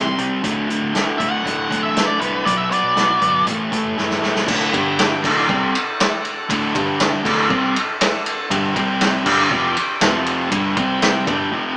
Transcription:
Already playing: picked electric bass A1, overdriven electric guitar C3 G3 C4, tonewheel organ G3 E4 C5, lead electric guitar C6
0.18 picked electric bass C2, overdriven electric guitar C3 G3 C4, closed hi-hat
0.42 picked electric bass D1, overdriven electric guitar D2 A2 D3, tonewheel organ A3 F#4 D5, kick, closed hi-hat
0.69 overdriven electric guitar D2 A2 D3, closed hi-hat
0.82 picked electric bass D1
0.94 overdriven electric guitar D2 A2 D3, snare, closed hi-hat
1.18 picked electric bass D1, overdriven electric guitar D2 A2 D3, lead electric guitar E5, kick, closed hi-hat
1.31 lead electric guitar F#5
1.44 picked electric bass D1, overdriven electric guitar D2 A2 D3, kick, closed hi-hat
1.69 overdriven electric guitar D2 A2 D3, kick, closed hi-hat
1.83 picked electric bass A1, lead electric guitar E5
1.95 overdriven electric guitar D2 A2 D3, snare, closed hi-hat
2.07 lead electric guitar D5
2.20 picked electric bass C2, overdriven electric guitar D2 A2 D3, lead electric guitar B4, closed hi-hat
2.45 picked electric bass B1, overdriven electric guitar B2 F#3 B3, tonewheel organ B3 F#4 D5, lead electric guitar D5, kick, closed hi-hat
2.58 lead electric guitar E5
2.71 overdriven electric guitar B2 F#3 B3, lead electric guitar D5, closed hi-hat
2.84 picked electric bass B1
2.96 overdriven electric guitar B2 F#3 B3, snare, closed hi-hat
3.21 picked electric bass G1, overdriven electric guitar B2 F#3 B3, kick, closed hi-hat
3.46 picked electric bass A1, overdriven electric guitar A2 E3 A3, tonewheel organ A#3 F4, kick, closed hi-hat
3.50 tonewheel organ D5
3.63 tonewheel organ A3 E4 C#5
3.71 overdriven electric guitar A2 E3 A3, kick, closed hi-hat
3.84 picked electric bass F#1
3.97 picked electric bass F#1, overdriven electric guitar A2 E3 A3, snare
4.10 snare
4.16 tonewheel organ G3 A3
4.21 picked electric bass E1, overdriven electric guitar A2 E3 A3, tonewheel organ B3 C4, snare
4.27 tonewheel organ D4 E4
4.33 tonewheel organ F4 G4, snare
4.38 tonewheel organ A4
4.42 tonewheel organ B4 C5
4.47 picked electric bass D1, overdriven electric guitar D2 A2 D3, kick, crash
4.73 picked electric bass G1, overdriven electric guitar G2 D3 G3, tonewheel organ D4 G4 G5, kick, ride
4.99 snare, ride
5.23 picked electric bass D1, overdriven electric guitar D2 A2 D3, tonewheel organ D#4 A#4 G5, kick, crash
5.41 tonewheel organ D4 A4 F#5
5.48 picked electric bass C2, overdriven electric guitar C3 G3 C4, kick
5.75 ride
6.00 snare, ride
6.25 ride
6.49 picked electric bass D1, overdriven electric guitar D2 A2 D3, kick, ride
6.74 picked electric bass G1, overdriven electric guitar G2 D3 G3, tonewheel organ D4 G4 G5, kick, ride
7.00 snare, ride
7.24 picked electric bass D1, overdriven electric guitar D2 A2 D3, tonewheel organ D4 A4 F#5, kick, crash
7.49 picked electric bass C2, overdriven electric guitar C3 G3 C4, kick
7.76 ride
8.01 snare, ride
8.26 ride
8.50 picked electric bass G1, overdriven electric guitar G2 D3 G3, kick, ride
8.74 picked electric bass C2, overdriven electric guitar C3 G3 C4, tonewheel organ C4 G4 G5, kick, ride
9.01 snare, ride
9.24 picked electric bass G1, overdriven electric guitar G2 D3 G3, tonewheel organ D4 G4 G5, kick, crash
9.50 picked electric bass F1, overdriven electric guitar F2 C3 F3, kick
9.77 ride
10.00 picked electric bass F1, overdriven electric guitar F2 C3 F3, tonewheel organ C4 F4 F5, snare, ride
10.26 ride
10.51 picked electric bass G1, overdriven electric guitar G2 D3 G3, kick, ride
10.75 picked electric bass C2, overdriven electric guitar C3 G3 C4, tonewheel organ C4 G4 G5, kick, ride
11.02 snare, ride
11.25 picked electric bass G1, overdriven electric guitar G2 D3 G3, tonewheel organ D4 G4 G5, kick, ride
11.53 overdriven electric guitar F2 C3 F3

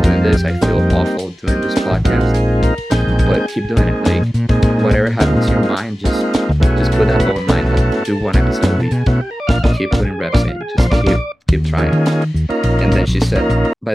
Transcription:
Already playing: tonewheel organ G3 A#3 C4 D#4 F4
0.04 fretless electric bass F2, tonewheel organ A#4, kick, hi-hat pedal, ride
0.22 tonewheel organ A4
0.33 tonewheel organ G4, kick, hi-hat pedal, ride
0.48 tonewheel organ F4, snare, ride
0.61 fretless electric bass A1, tonewheel organ G3 A#3 C4 D#4 G4, snare, hi-hat pedal, ride
0.77 fretless electric bass F2, snare
0.90 kick, hi-hat pedal, ride
1.06 snare, ride
1.19 hi-hat pedal, ride
1.47 tonewheel organ G3 A#3 C4 D#4 G4, kick, hi-hat pedal, ride
1.62 ride
1.76 muted fretless electric bass stroke, snare, hi-hat pedal, ride
1.91 fretless electric bass A1, snare
2.04 fretless electric bass A#1, tonewheel organ G#3 A#3 C4 D#4 F4 F#4, kick, hi-hat pedal, ride
2.21 snare, ride
2.34 tonewheel organ G#4, hi-hat pedal, ride
2.63 tonewheel organ A#4, kick, hi-hat pedal, ride
2.78 muted fretless electric bass stroke, ride
2.90 fretless electric bass A#1, tonewheel organ G#3 A#3 C4 D#4 G#4 G5, snare, hi-hat pedal, ride
3.07 fretless electric bass A#1, snare
3.19 kick, hi-hat pedal, ride
3.34 ride
3.48 hi-hat pedal, ride
3.64 muted fretless electric bass stroke
3.76 fretless electric bass A#1, tonewheel organ G#3 A#3 C4 D#4 G#4, kick, hi-hat pedal, ride
4.05 fretless electric bass F2, snare, hi-hat pedal, ride
4.21 fretless electric bass A#2, snare
4.34 fretless electric bass A#2, hi-hat pedal, ride
4.49 fretless electric bass A#2, tonewheel organ G#3 A#3 C4 D#4 G#4, kick, snare, ride
4.62 fretless electric bass A#2, kick, hi-hat pedal, ride
4.78 snare
4.91 kick, hi-hat pedal, ride
5.07 ride
5.19 fretless electric bass D2, tonewheel organ G#3 A#3 C4 D#4 F4, snare, hi-hat pedal, ride
5.36 fretless electric bass A#2, snare
5.47 kick, hi-hat pedal, ride
5.63 snare, ride
5.77 hi-hat pedal, ride
6.04 tonewheel organ G#3 A#3 C4 D#4 F4, kick, hi-hat pedal, ride
6.21 ride
6.34 muted fretless electric bass stroke, snare, hi-hat pedal, ride
6.49 fretless electric bass D2, snare
6.60 fretless electric bass B1, tonewheel organ A3 B3 C#4 E4 F#4 G#4, kick, hi-hat pedal, ride
6.78 ride
6.92 tonewheel organ A4, hi-hat pedal, ride
7.08 snare
7.20 tonewheel organ B4, kick, hi-hat pedal, ride
7.36 muted fretless electric bass stroke, snare, ride
7.47 fretless electric bass B1, tonewheel organ A3 B3 C#4 E4 F#4 A4, snare, hi-hat pedal, ride
7.63 fretless electric bass B1, snare
7.77 kick, hi-hat pedal, ride
7.92 snare, ride
8.05 hi-hat pedal, ride
8.20 muted fretless electric bass stroke
8.33 fretless electric bass B1, tonewheel organ A3 B3 C#4 E4 F#4, kick, hi-hat pedal, ride
8.62 fretless electric bass F#2, snare, hi-hat pedal, ride
8.78 fretless electric bass B2, tonewheel organ A4, snare
8.91 fretless electric bass B2, tonewheel organ G#4, hi-hat pedal, ride
9.06 fretless electric bass B2, tonewheel organ A3 B3 C#4 E4 F#4, kick, snare, ride
9.21 tonewheel organ G4
9.31 tonewheel organ A#4
9.40 tonewheel organ D5
9.47 fretless electric bass A#1, tonewheel organ A#3 D4 F4 F5, kick, snare
9.63 fretless electric bass A#1, tonewheel organ A#3 D4 F4 D#5, kick, snare
9.77 tonewheel organ D5
9.91 fretless electric bass A#1, tonewheel organ A#3 D4 F4, kick, snare
10.05 tonewheel organ G#4
10.21 tonewheel organ C5
10.32 fretless electric bass A#1, tonewheel organ A#3 D4 F4 D5, kick, snare
10.49 tonewheel organ F4
10.61 tonewheel organ G#4
10.78 fretless electric bass A#1, tonewheel organ A#3 D4 F4 C5, kick, snare
10.90 fretless electric bass A#1, tonewheel organ A#3 D4 F4 D5, kick, snare
11.07 fretless electric bass A#1, tonewheel organ A#3 D4 F4, kick, snare
11.49 fretless electric bass D#2, kick, ride
11.64 snare, ride
11.77 tonewheel organ A#3 C#4 D#4 F4 G#4, hi-hat pedal
11.92 fretless electric bass D#3, ride
12.06 snare, ride
12.22 ride
12.34 fretless electric bass D#2, hi-hat pedal
12.49 tonewheel organ A#3 C#4 D#4 F4 A#4, muted fretless electric bass stroke, ride
12.63 fretless electric bass A#1, ride
12.79 ride
12.92 kick, hi-hat pedal
13.07 fretless electric bass A#1, ride
13.20 snare, ride
13.35 tonewheel organ A#3 C#4 D#4 F4 A#4, kick, ride
13.49 fretless electric bass A#1, hi-hat pedal
13.65 ride

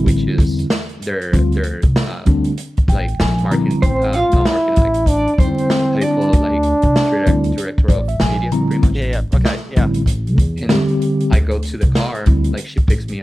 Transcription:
Already playing: upright bass A1, tine electric piano D3 G3 C4 E4
0.06 kick, closed hi-hat
0.38 upright bass E2, kick, closed hi-hat
0.59 closed hi-hat
0.70 snare
0.89 closed hi-hat
1.02 closed hi-hat
1.21 closed hi-hat
1.32 upright bass D2, tine electric piano D3 G3 C4 F4, kick, closed hi-hat
1.52 closed hi-hat
1.63 closed hi-hat
1.82 upright bass C2, kick, closed hi-hat
1.96 snare
2.26 upright bass D2, tine electric piano D3 G3 C4 D4, kick, closed hi-hat
2.44 closed hi-hat
2.58 closed hi-hat
2.77 kick, closed hi-hat
2.88 upright bass A1, tine electric piano G5, kick, closed hi-hat
3.08 closed hi-hat
3.20 upright bass A#1, tine electric piano G#5, snare
3.38 closed hi-hat
3.50 tine electric piano D3 G3 C4 E4 A#5, closed hi-hat
3.71 closed hi-hat
3.82 upright bass A1, trombone C4, clean electric guitar C5, kick, closed hi-hat
4.02 closed hi-hat
4.13 trombone F4, clean electric guitar F5, closed hi-hat
4.32 upright bass B1, kick, closed hi-hat
4.45 trombone E4, clean electric guitar E5, snare
4.76 upright bass A1, kick, closed hi-hat
4.94 closed hi-hat
5.06 trombone D4, clean electric guitar D5, kick, closed hi-hat
5.27 closed hi-hat
5.34 trombone D4, clean electric guitar D5
5.38 upright bass E2, tine electric piano D3 G3 C4 D#4, trombone C4, clean electric guitar C5, kick, closed hi-hat
5.47 tine electric piano E4
5.58 closed hi-hat
5.70 snare
6.01 trombone D4, clean electric guitar D5, closed hi-hat
6.21 closed hi-hat
6.33 upright bass D2, kick, closed hi-hat
6.63 closed hi-hat
6.82 upright bass C2, kick, closed hi-hat
6.96 snare
7.26 upright bass D2, tine electric piano D3 G3 C4 E4, kick, closed hi-hat
7.44 closed hi-hat
7.58 closed hi-hat
7.78 kick
7.88 upright bass A1, tine electric piano D5, kick, closed hi-hat
8.08 tine electric piano E5, closed hi-hat
8.20 upright bass A#1, tine electric piano G#5, snare
8.51 tine electric piano D3 G3 C4 E4 A#5, closed hi-hat
8.71 closed hi-hat
8.83 upright bass A1, kick, closed hi-hat
9.02 closed hi-hat
9.13 closed hi-hat
9.32 upright bass B1, kick, closed hi-hat
9.46 snare
9.76 upright bass A1, tine electric piano D3 G3 C4 E4, kick, closed hi-hat
9.94 closed hi-hat
10.06 kick, closed hi-hat
10.27 closed hi-hat
10.38 upright bass E2, kick, closed hi-hat
10.57 closed hi-hat
10.69 tine electric piano D3 G3 C4 G4, snare
10.88 closed hi-hat
11.02 closed hi-hat
11.21 closed hi-hat
11.33 upright bass D2, kick, closed hi-hat
11.51 closed hi-hat
11.63 closed hi-hat
11.81 upright bass C2, kick, closed hi-hat
11.95 snare
12.15 closed hi-hat
12.26 upright bass D2, tine electric piano D3 G3 C4 E4, kick, closed hi-hat
12.44 closed hi-hat
12.57 closed hi-hat
12.77 kick, closed hi-hat
12.88 upright bass A1, kick, closed hi-hat
13.08 closed hi-hat

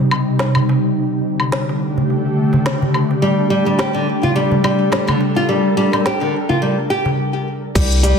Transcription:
Already playing: ambient pad C3 G3 D#4
0.11 darbuka ka, darbuka tek, low woodblock
0.39 snare, darbuka tek
0.55 darbuka dum, low woodblock
0.69 darbuka ka, darbuka tek
0.96 ambient pad D3
1.33 ambient pad G4
1.40 darbuka ka, low woodblock
1.52 snare
1.67 ambient pad A3, darbuka tek
1.97 ambient pad D4, darbuka dum
2.10 darbuka ka
2.53 darbuka ka, darbuka dum
2.66 snare
2.82 darbuka dum
2.94 darbuka ka, darbuka tek, low woodblock
3.11 darbuka ka
3.22 nylon-string guitar G3, ambient pad G3
3.50 nylon-string guitar G3
3.66 nylon-string guitar G3, darbuka ka
3.79 nylon-string guitar G4, snare
3.94 nylon-string guitar D3
4.11 ambient pad A4
4.23 nylon-string guitar F4, darbuka dum
4.36 nylon-string guitar G3
4.52 darbuka dum
4.64 nylon-string guitar G3, darbuka ka, darbuka tek, low woodblock
4.92 nylon-string guitar G3, snare, darbuka tek
5.08 nylon-string guitar D3, darbuka dum, low woodblock
5.21 darbuka ka, darbuka tek
5.27 ambient pad A#4
5.36 nylon-string guitar F4
5.49 nylon-string guitar G3
5.77 nylon-string guitar G3
5.93 nylon-string guitar G3, darbuka ka, low woodblock
6.06 nylon-string guitar G4, snare
6.21 nylon-string guitar D3, darbuka tek
6.49 nylon-string guitar F4, darbuka dum
6.62 nylon-string guitar G3, darbuka ka
6.90 nylon-string guitar G4
7.06 darbuka ka, darbuka dum
7.75 analog synth bass C2, ambient pad C3, nylon-string guitar G3, kick, crash, shaker
7.92 shaker
8.03 nylon-string guitar G3, open hi-hat, shaker

